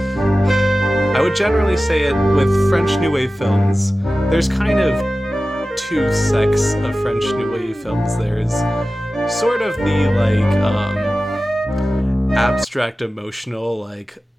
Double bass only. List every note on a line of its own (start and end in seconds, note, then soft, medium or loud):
0.16 0.94 G1 loud
1.46 1.85 D2 medium
2.10 2.87 G1 loud
3.39 3.78 G2 loud
4.03 5.19 C2 medium
5.95 7.10 G#1 medium
7.86 9.01 A#1 medium
9.77 10.91 G1 loud
11.66 12.64 C2 medium